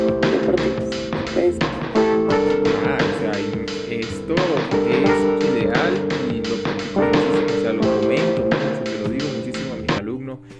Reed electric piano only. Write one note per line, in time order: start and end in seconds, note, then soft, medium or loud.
0.00 1.95 A3 medium
0.00 1.96 E4 medium
0.00 1.97 G4 medium
0.00 2.33 C5 medium
1.95 2.26 A3 loud
1.95 2.27 E4 medium
1.95 2.28 G4 medium
1.95 2.28 A4 loud
2.28 4.67 G3 medium
2.28 4.68 D4 medium
2.28 4.69 A4 medium
2.33 4.70 A#4 loud
4.72 5.03 G3 medium
4.72 5.03 D4 medium
4.72 5.04 A4 medium
4.72 5.04 A#4 medium
5.04 6.94 G3 medium
5.04 6.95 D4 medium
5.04 6.96 A4 medium
5.09 6.96 A#4 medium
6.96 7.77 G3 medium
6.96 7.78 D4 medium
6.96 7.79 A4 medium
7.02 7.80 A#4 loud
7.80 9.99 A3 medium
7.80 9.99 E4 medium
7.80 9.99 G4 medium
7.85 9.99 C5 medium